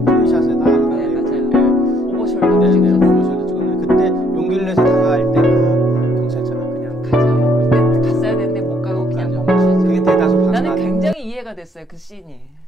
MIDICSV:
0, 0, Header, 1, 2, 480
1, 0, Start_track
1, 0, Tempo, 588235
1, 55, Time_signature, 4, 2, 24, 8
1, 9080, End_track
2, 0, Start_track
2, 0, Title_t, "Synth keys"
2, 0, Program_c, 0, 88
2, 0, Control_c, 0, 64, 127
2, 55, Note_on_c, 0, 59, 84
2, 59, Note_on_c, 0, 61, 80
2, 62, Note_on_c, 0, 64, 78
2, 65, Control_c, 0, 64, 0
2, 65, Note_on_c, 0, 66, 94
2, 205, Control_c, 0, 64, 127
2, 471, Note_off_c, 0, 59, 0
2, 473, Note_off_c, 0, 61, 0
2, 475, Note_off_c, 0, 64, 0
2, 476, Note_off_c, 0, 66, 0
2, 535, Note_on_c, 0, 59, 81
2, 538, Note_on_c, 0, 61, 74
2, 542, Note_on_c, 0, 64, 77
2, 546, Note_on_c, 0, 68, 92
2, 1153, Note_off_c, 0, 59, 0
2, 1154, Note_off_c, 0, 61, 0
2, 1157, Note_off_c, 0, 64, 0
2, 1158, Note_off_c, 0, 68, 0
2, 1255, Note_on_c, 0, 59, 80
2, 1258, Note_on_c, 0, 61, 73
2, 1262, Note_on_c, 0, 64, 73
2, 1265, Note_on_c, 0, 66, 85
2, 1873, Note_off_c, 0, 59, 0
2, 1874, Note_off_c, 0, 61, 0
2, 1876, Note_off_c, 0, 64, 0
2, 1878, Note_off_c, 0, 66, 0
2, 1973, Note_on_c, 0, 54, 87
2, 1976, Note_on_c, 0, 59, 83
2, 1979, Note_on_c, 0, 61, 75
2, 1981, Note_on_c, 0, 64, 85
2, 1983, Note_on_c, 0, 68, 92
2, 1987, Control_c, 0, 64, 0
2, 2127, Control_c, 0, 64, 127
2, 2390, Note_off_c, 0, 54, 0
2, 2392, Note_off_c, 0, 59, 0
2, 2393, Note_off_c, 0, 61, 0
2, 2394, Note_off_c, 0, 64, 0
2, 2395, Note_off_c, 0, 68, 0
2, 2457, Note_on_c, 0, 54, 82
2, 2460, Note_on_c, 0, 59, 73
2, 2462, Note_on_c, 0, 61, 77
2, 2465, Note_on_c, 0, 64, 73
2, 2467, Note_on_c, 0, 66, 88
2, 3074, Note_off_c, 0, 54, 0
2, 3075, Note_off_c, 0, 59, 0
2, 3076, Note_off_c, 0, 61, 0
2, 3078, Note_off_c, 0, 64, 0
2, 3079, Note_off_c, 0, 66, 0
2, 3174, Note_on_c, 0, 54, 74
2, 3175, Note_on_c, 0, 59, 71
2, 3178, Note_on_c, 0, 61, 70
2, 3181, Note_on_c, 0, 64, 73
2, 3183, Note_on_c, 0, 66, 79
2, 3792, Note_off_c, 0, 54, 0
2, 3793, Note_off_c, 0, 59, 0
2, 3794, Note_off_c, 0, 61, 0
2, 3796, Note_off_c, 0, 64, 0
2, 3797, Note_off_c, 0, 66, 0
2, 3894, Note_on_c, 0, 47, 93
2, 3896, Note_on_c, 0, 62, 82
2, 3900, Note_on_c, 0, 64, 80
2, 3901, Note_on_c, 0, 66, 84
2, 3903, Note_on_c, 0, 69, 75
2, 3904, Control_c, 0, 64, 0
2, 3904, Note_on_c, 0, 72, 75
2, 3959, Note_on_c, 0, 73, 102
2, 3967, Note_off_c, 0, 72, 0
2, 4059, Control_c, 0, 64, 127
2, 4311, Note_off_c, 0, 47, 0
2, 4312, Note_off_c, 0, 62, 0
2, 4313, Note_off_c, 0, 64, 0
2, 4314, Note_off_c, 0, 66, 0
2, 4315, Note_off_c, 0, 69, 0
2, 4343, Note_off_c, 0, 73, 0
2, 4374, Note_on_c, 0, 47, 83
2, 4377, Note_on_c, 0, 62, 79
2, 4379, Note_on_c, 0, 64, 79
2, 4381, Note_on_c, 0, 66, 76
2, 4383, Note_on_c, 0, 69, 75
2, 4385, Note_on_c, 0, 72, 72
2, 4437, Note_on_c, 0, 73, 97
2, 4448, Note_off_c, 0, 72, 0
2, 5177, Note_off_c, 0, 47, 0
2, 5178, Note_off_c, 0, 62, 0
2, 5179, Note_off_c, 0, 64, 0
2, 5180, Note_off_c, 0, 66, 0
2, 5181, Note_off_c, 0, 69, 0
2, 5209, Note_off_c, 0, 73, 0
2, 5815, Note_on_c, 0, 47, 88
2, 5817, Note_on_c, 0, 62, 78
2, 5818, Note_on_c, 0, 64, 77
2, 5821, Note_on_c, 0, 66, 81
2, 5823, Note_on_c, 0, 69, 79
2, 5825, Note_on_c, 0, 74, 102
2, 6231, Note_off_c, 0, 47, 0
2, 6232, Note_off_c, 0, 62, 0
2, 6233, Note_off_c, 0, 64, 0
2, 6234, Note_off_c, 0, 66, 0
2, 6235, Note_off_c, 0, 69, 0
2, 6236, Note_off_c, 0, 74, 0
2, 6293, Note_on_c, 0, 47, 90
2, 6295, Note_on_c, 0, 62, 81
2, 6297, Note_on_c, 0, 64, 82
2, 6299, Note_on_c, 0, 66, 76
2, 6301, Note_on_c, 0, 69, 78
2, 6303, Note_on_c, 0, 73, 98
2, 7097, Note_off_c, 0, 47, 0
2, 7097, Note_off_c, 0, 62, 0
2, 7098, Note_off_c, 0, 64, 0
2, 7100, Note_off_c, 0, 66, 0
2, 7100, Note_off_c, 0, 69, 0
2, 7101, Note_off_c, 0, 73, 0
2, 7735, Note_on_c, 0, 54, 91
2, 7737, Note_on_c, 0, 64, 77
2, 7739, Note_on_c, 0, 68, 82
2, 7742, Note_on_c, 0, 69, 82
2, 7744, Note_on_c, 0, 73, 100
2, 7746, Control_c, 0, 64, 0
2, 7879, Control_c, 0, 64, 127
2, 8151, Note_off_c, 0, 54, 0
2, 8152, Note_off_c, 0, 64, 0
2, 8153, Note_off_c, 0, 68, 0
2, 8155, Note_off_c, 0, 69, 0
2, 8156, Note_off_c, 0, 73, 0
2, 8216, Note_on_c, 0, 54, 91
2, 8218, Note_on_c, 0, 64, 84
2, 8221, Note_on_c, 0, 68, 83
2, 8222, Note_on_c, 0, 69, 80
2, 8225, Note_on_c, 0, 73, 102
2, 9018, Note_off_c, 0, 54, 0
2, 9019, Note_off_c, 0, 64, 0
2, 9020, Note_off_c, 0, 68, 0
2, 9021, Note_off_c, 0, 69, 0
2, 9023, Note_off_c, 0, 73, 0
2, 9080, End_track
0, 0, End_of_file